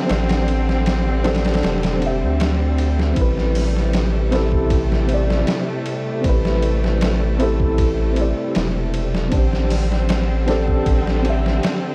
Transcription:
0.00 3.14 D3 medium
0.00 9.29 G3 medium
0.00 0.06 C4 loud
0.00 3.14 C4 loud
0.00 0.09 D4 medium
0.00 0.11 G4 medium
0.00 1.27 A4 loud
0.00 2.06 E5 medium
0.06 1.19 C4 medium
0.06 1.20 D4 medium
0.06 ride medium
0.10 1.63 A1 loud
0.10 1.21 G4 medium
0.10 snare loud
0.14 1.23 C5 medium
0.29 snare loud
0.29 ride medium
0.48 ride medium
0.69 snare soft
0.86 snare loud
0.86 ride medium
1.23 1.96 C4 medium
1.23 1.97 D4 medium
1.23 1.98 G4 medium
1.23 1.98 A4 loud
1.23 snare medium
1.23 ride medium
1.35 snare medium
1.35 ride medium
1.45 snare medium
1.45 ride medium
1.54 snare medium
1.54 ride medium
1.63 2.24 E1 loud
1.63 snare loud
1.63 ride medium
1.83 snare loud
1.83 ride medium
1.98 3.11 C4 medium
1.98 3.12 D4 medium
1.98 ride medium
2.04 3.13 G4 medium
2.04 3.15 E5 medium
2.22 3.14 D2 medium
2.40 snare loud
2.40 ride medium
2.78 ride medium
2.99 snare medium
3.13 5.44 A1 medium
3.13 9.28 C3 medium
3.13 9.28 A3 medium
3.13 4.26 C4 medium
3.13 4.27 E4 medium
3.13 kick loud
3.13 ride medium
3.19 4.29 G4 medium
3.19 4.30 B4 medium
3.38 snare soft
3.55 snare soft
3.55 open hi-hat medium
3.76 snare soft
3.93 snare loud
3.93 ride medium
4.31 5.04 C4 loud
4.31 5.05 E4 medium
4.31 5.06 G4 medium
4.31 5.06 A4 loud
4.31 snare soft
4.31 ride medium
4.52 kick medium
4.70 kick loud
4.70 ride medium
4.92 snare soft
5.06 6.19 C4 medium
5.06 6.20 E4 medium
5.06 ride medium
5.11 6.21 G4 medium
5.11 6.23 D5 medium
5.30 snare medium
5.47 snare loud
5.47 ride medium
5.86 ride medium
6.21 8.33 A1 loud
6.21 7.34 C4 medium
6.21 7.35 E4 medium
6.21 kick loud
6.21 ride medium
6.26 7.36 G4 medium
6.26 7.38 B4 medium
6.45 snare medium
6.63 ride medium
6.84 snare soft
7.01 snare loud
7.01 ride medium
7.38 8.11 C4 medium
7.38 8.12 E4 medium
7.38 8.13 G4 medium
7.38 8.14 A4 loud
7.38 ride medium
7.60 kick loud
7.78 kick loud
7.78 ride medium
8.13 9.26 C4 medium
8.13 9.27 E4 medium
8.13 ride medium
8.18 9.29 G4 medium
8.18 9.30 D5 medium
8.55 9.29 E1 medium
8.55 snare loud
8.55 ride medium
8.94 ride medium
9.15 snare medium
9.29 11.60 A1 loud
9.29 10.41 C4 medium
9.29 10.43 D4 medium
9.29 kick loud
9.29 ride medium
9.33 11.94 D3 medium
9.33 11.94 G3 medium
9.33 11.94 C4 medium
9.33 10.44 G4 medium
9.33 10.45 C5 medium
9.53 snare soft
9.70 snare soft
9.70 open hi-hat medium
9.92 snare soft
10.09 snare loud
10.09 ride medium
10.46 11.20 C4 loud
10.46 11.20 D4 medium
10.46 11.21 G4 medium
10.46 snare soft
10.46 ride medium
10.51 11.22 A4 loud
10.68 kick medium
10.86 kick loud
10.86 ride medium
11.07 snare soft
11.21 11.94 C4 medium
11.21 11.94 D4 medium
11.21 ride medium
11.27 11.94 G4 medium
11.27 11.94 E5 medium
11.46 snare medium
11.63 snare loud
11.63 ride medium

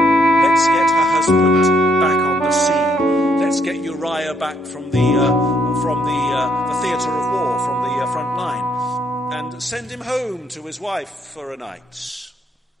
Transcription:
0.00 1.29 A1 soft
0.00 1.23 C#4 soft
0.00 1.23 E4 soft
0.00 1.26 E4 medium
0.00 1.24 B4 soft
1.27 2.95 F#2 soft
1.27 2.37 F#4 medium
2.40 3.00 D4 medium
2.98 3.60 C#4 soft
2.98 4.89 C#4 soft
2.98 4.90 E4 soft
2.98 4.90 A4 soft
4.93 9.66 B1 soft
4.93 9.58 B3 soft
5.00 9.74 B2 soft
5.07 9.80 D4 soft
5.14 9.87 F#4 soft
5.21 9.94 C#5 soft
5.28 10.01 F#5 soft

